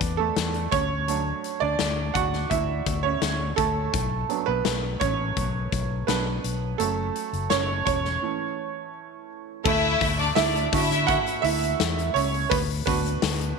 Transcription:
Already playing: G3 B3 D4 E4 B4 D5
0.01 E2, kick, closed hi-hat
0.17 A3 A4
0.36 E2, snare, closed hi-hat
0.54 closed hi-hat
0.71 D2 C#4 C#5, kick, closed hi-hat
1.08 F#3 A3 D4, closed hi-hat
1.44 closed hi-hat
1.60 D2 D4 D5
1.79 D2, snare, closed hi-hat
2.14 D2 F#4 F#5, kick, closed hi-hat
2.33 snare
2.50 D2 E4 E5, kick, closed hi-hat
2.86 D2, kick, closed hi-hat
3.03 C#4 C#5
3.22 D2, snare, closed hi-hat
3.56 D2 A3 A4, kick, closed hi-hat
3.93 B1, kick, closed hi-hat
4.29 F#3 B3 D4, closed hi-hat
4.46 B1 B3 B4
4.65 B1, snare, closed hi-hat
5.00 A1 C#4 C#5, kick, closed hi-hat
5.37 B1, kick, closed hi-hat
5.72 B1, kick, closed hi-hat
6.07 B1 F#3 B3 D4 B4, snare, closed hi-hat
6.44 B1, closed hi-hat
6.78 F#1 F#3 A3 C#4 A4, closed hi-hat
7.16 closed hi-hat
7.33 F#1, closed hi-hat
7.50 F#1 C#4 C#5, snare, closed hi-hat
7.85 E1 C#4 C#5, kick, closed hi-hat
8.05 snare
8.22 E3 A3 C#4
9.64 D2 A3 E4 A4 E5, kick, crash
10.01 D2, kick, hi-hat pedal, open hi-hat
10.18 D4 D5, open hi-hat
10.35 D2 D4 E4 D5 E5, snare, hi-hat pedal, open hi-hat
10.55 hi-hat pedal, open hi-hat
10.72 D3 D4 E4 F#4 E5, kick, hi-hat pedal, open hi-hat
10.91 snare, hi-hat pedal, open hi-hat
11.07 F#4 F#5, kick, hi-hat pedal, open hi-hat
11.26 hi-hat pedal, open hi-hat
11.42 D2 E4 E5, hi-hat pedal, open hi-hat
11.62 hi-hat pedal, open hi-hat
11.79 E2, snare, hi-hat pedal, open hi-hat
11.98 hi-hat pedal
12.14 C#2 C#4 C#5, hi-hat pedal, open hi-hat
12.34 open hi-hat
12.50 D2 B3 B4, kick, hi-hat pedal, open hi-hat
12.69 hi-hat pedal, open hi-hat
12.86 D2 B3 D4 F#4 B4, kick, hi-hat pedal, open hi-hat
13.05 hi-hat pedal, open hi-hat
13.22 D2, snare, hi-hat pedal, open hi-hat
13.40 hi-hat pedal, open hi-hat

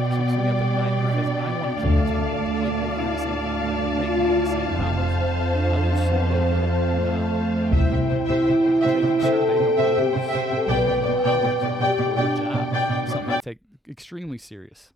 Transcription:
Already playing: B2 B3 D5 G5
0.36 G3
1.13 D4
1.83 D2 A3 F5 A5, taiko
2.59 A3
2.97 E4
3.14 D4
3.32 D4
4.03 F4
4.41 E4
4.61 D4
4.78 F1 F2 C4 C5
5.53 D4
5.92 C4
6.11 B3
6.28 C4
7.01 A3
7.72 C2 C3 E4 C5 E5 G5, taiko
7.91 C3 C5 E5
8.10 C3 C5
8.26 C3 C5 E5
8.44 C5 E5
8.48 C3
8.62 C3 C5
8.82 C3 C5 E5
9.01 C3 C5 E5
9.21 C3 A4 C5 E5
9.58 C3 C5
9.77 C3 C5 E5
9.95 C3 G4 C5 E5
10.13 C3 C5
10.30 C3 C5 E5
10.35 G4
10.49 C3 C5 E5
10.56 A4
10.68 B1 B2 D5 G5
10.74 B4
10.87 B2 D5 G5
11.03 D5
11.08 B2
11.23 B2 D5 G5
11.43 B2 D5 G5
11.61 B2 D5
11.80 B2 G4 D5 G5
11.97 B2 D5 G5
12.16 B2 D4 D5 G5
12.53 B2 D5
12.71 B2 D5 G5
12.89 B2 D5 G5
13.07 B2 D5
13.26 B2 D5
13.30 G5

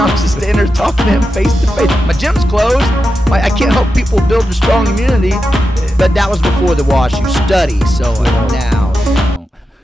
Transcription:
0.08 G#3, kick, clap, closed hi-hat
0.20 A#1
0.31 A#1, open hi-hat
0.43 A#1, closed hi-hat
0.54 F4, kick, closed hi-hat
0.66 A#1
0.77 A#1, clap, open hi-hat
0.88 A#1, closed hi-hat
0.99 A#3, kick, clap, closed hi-hat
1.11 A#1 C#4
1.22 A#1 A#3, open hi-hat
1.33 A#1, closed hi-hat
1.45 A#3, kick, closed hi-hat, crash
1.57 A#1
1.67 A#1 G#3, open hi-hat
1.79 A#1 C#4, closed hi-hat
1.90 G#3, kick, clap, closed hi-hat
2.02 A#1
2.13 A#1, open hi-hat
2.24 A#1, closed hi-hat
2.36 F4, kick, closed hi-hat
2.47 A#1
2.58 A#1, clap, open hi-hat
2.70 A#1, closed hi-hat
2.81 A#3, kick, clap, closed hi-hat
2.93 A#1 C#4
3.04 A#1 A#3, open hi-hat
3.15 A#1, closed hi-hat
3.27 A#3, kick, closed hi-hat
3.38 A#1
3.49 A#1 G#3, open hi-hat
3.61 A#1 C#4, open hi-hat
3.72 G#3, kick, clap, closed hi-hat
3.84 A#1
3.95 A#1, open hi-hat
4.06 A#1, closed hi-hat
4.18 F4, kick, closed hi-hat
4.29 A#1
4.40 A#1, clap, open hi-hat
4.52 A#1, closed hi-hat
4.63 A#3, kick, clap, closed hi-hat
4.75 A#1 C#4
4.86 A#1 A#3, open hi-hat
4.97 A#1, closed hi-hat
5.08 A#3, kick, closed hi-hat
5.20 A#1
5.31 A#1 G#3, open hi-hat
5.43 A#1 C#4, closed hi-hat
5.54 G#3, kick, clap, closed hi-hat
5.65 A#1
5.77 A#1, open hi-hat
5.88 A#1, closed hi-hat
5.99 F4, kick, closed hi-hat
6.11 A#1
6.22 A#1, clap, open hi-hat
6.33 A#1, closed hi-hat
6.45 A#3, kick, clap, closed hi-hat
6.56 A#1 C#4
6.67 A#1 A#3, open hi-hat
6.79 A#1, closed hi-hat
6.90 A#3, kick, closed hi-hat
7.02 A#1
7.13 A#1 G#3, kick, open hi-hat
7.24 A#1 C#4, open hi-hat
7.36 G#3, kick, clap, closed hi-hat
7.47 A#1
7.58 A#1, open hi-hat
7.70 A#1, closed hi-hat
7.81 F4, kick, closed hi-hat
7.93 A#1
8.04 A#1, clap, open hi-hat
8.15 A#1, closed hi-hat
8.27 A#3, kick, clap, closed hi-hat
8.38 A#1 C#4
8.49 A#1 A#3, open hi-hat
8.61 A#1, closed hi-hat
8.72 A#3, kick, closed hi-hat
8.84 A#1
8.95 A#1 G#3, open hi-hat, ride
9.06 A#1 C#4, closed hi-hat
9.17 G#3, kick, clap, closed hi-hat
9.29 A#1

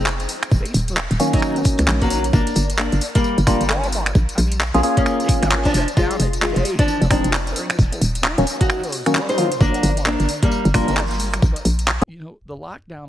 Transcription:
Already playing: F1
0.06 clap, tambourine
0.20 closed hi-hat, tambourine
0.29 open hi-hat, tambourine
0.43 finger snap, closed hi-hat, tambourine
0.51 D#1, kick, tambourine
0.65 closed hi-hat, tambourine
0.74 D#1, open hi-hat, tambourine
0.88 closed hi-hat, tambourine
0.97 clap
1.11 D#1, closed hi-hat, tambourine
1.20 D#3 F#3 A#3 C#4, open hi-hat, tambourine
1.33 F#3 D#4, kick, closed hi-hat, tambourine
1.42 finger snap, tambourine
1.56 closed hi-hat, tambourine
1.65 kick, open hi-hat, tambourine
1.79 C#2, finger snap, closed hi-hat, tambourine
1.88 A#1, clap, tambourine
2.01 F#3 A#3, kick, closed hi-hat, tambourine
2.10 open hi-hat, tambourine
2.24 closed hi-hat, tambourine
2.33 G1 A#3 D4, kick, tambourine
2.47 closed hi-hat, tambourine
2.56 G1, open hi-hat, tambourine
2.70 closed hi-hat, tambourine
2.79 A#3 D4, clap, tambourine
2.92 G1, closed hi-hat, tambourine
3.01 open hi-hat, tambourine
3.15 G3 A#3, kick, closed hi-hat, tambourine
3.24 tambourine
3.38 G1, closed hi-hat, tambourine
3.47 F1 G3 A#3 D4 F4, finger snap, kick, open hi-hat, tambourine
3.61 G1, closed hi-hat, tambourine
3.70 clap, tambourine
3.84 closed hi-hat, tambourine
3.92 open hi-hat, tambourine
4.06 finger snap, closed hi-hat, tambourine
4.15 A#1, kick, tambourine
4.29 closed hi-hat, tambourine
4.38 A#1, open hi-hat, tambourine
4.52 closed hi-hat, tambourine
4.61 clap, tambourine
4.74 A#1 A#3 C#4 F4 G#4, closed hi-hat, tambourine
4.83 A#3 C#4 F4 G#4, open hi-hat, tambourine
4.97 A#3 C#4, kick, closed hi-hat, tambourine
5.06 finger snap, tambourine
5.20 closed hi-hat, tambourine
5.29 kick, open hi-hat, tambourine
5.42 G#1, finger snap, closed hi-hat, tambourine
5.51 clap, tambourine
5.65 F3 D4, kick, closed hi-hat, tambourine
5.74 F1, open hi-hat, tambourine
5.88 closed hi-hat, tambourine
5.97 F1 G#3 F4, kick, tambourine
6.11 closed hi-hat, tambourine
6.20 F1, open hi-hat, tambourine
6.33 closed hi-hat, tambourine
6.42 G#3 F4, clap, tambourine
6.56 F1, closed hi-hat, tambourine
6.65 open hi-hat, tambourine
6.79 F3 D4, kick, closed hi-hat, tambourine
6.88 tambourine
7.02 F1, closed hi-hat, tambourine
7.10 D#1 F3 G#3 C4 D4 D#4, finger snap, kick, open hi-hat, tambourine
7.24 F1, closed hi-hat, tambourine
7.33 clap, tambourine
7.47 closed hi-hat, tambourine
7.56 open hi-hat, tambourine
7.70 finger snap, closed hi-hat, tambourine
7.79 D#1, kick, tambourine
7.92 closed hi-hat, tambourine
8.01 D#1, open hi-hat, tambourine
8.15 closed hi-hat, tambourine
8.24 clap
8.38 D#1 D#3 F#3 A#3 C#4, closed hi-hat, tambourine
8.47 open hi-hat, tambourine
8.60 D#4 F#4, kick, closed hi-hat, tambourine
8.70 finger snap, tambourine
8.84 closed hi-hat, tambourine
8.92 open hi-hat, tambourine
9.06 D#3 F#3 A#3 C#4, finger snap, closed hi-hat, tambourine
9.15 clap, tambourine
9.29 D#4 C5, closed hi-hat, tambourine
9.38 D#3 F#3 A#3 F4, open hi-hat, tambourine
9.52 closed hi-hat, tambourine
9.61 G1 A#3 D4, kick, tambourine
9.74 closed hi-hat, tambourine
9.83 G1, open hi-hat, tambourine
9.97 closed hi-hat, tambourine
10.06 A#3 D4, clap, tambourine
10.20 G1, closed hi-hat, tambourine
10.29 open hi-hat, tambourine
10.42 G3 A#3, kick, closed hi-hat, tambourine
10.51 tambourine
10.65 G1, closed hi-hat, tambourine
10.74 F1 G3 A#3 D4 F4, finger snap, kick, open hi-hat, tambourine
10.88 G1, closed hi-hat, tambourine
10.97 clap, tambourine
11.11 closed hi-hat, tambourine
11.20 open hi-hat, tambourine
11.34 finger snap, closed hi-hat, tambourine
11.42 A#1, kick, tambourine
11.56 closed hi-hat, tambourine
11.65 A#1, open hi-hat, tambourine
11.79 closed hi-hat, tambourine
11.88 clap, tambourine

